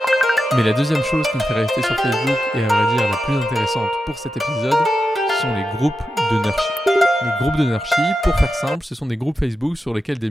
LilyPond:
\new Staff \with { instrumentName = "Mandolin" } { \time 6/8 \key c \dorian \tempo 4. = 137 c''8 bes'8 d''8 ees''4 r8 | c''4 d''8 ees''4 c''8 | f'8 g'8 a'8 c''4 r8 | bes'4 c''8 d''4 c''8 |
bes'2 r4 | \key f \mixolydian d''4 bes'8 a'4 g'8 | f'4. r4. | bes'4 d''8 ees''4 f''8 |
f''4. r4. | f''4 ees''8 d''4 c''8 | }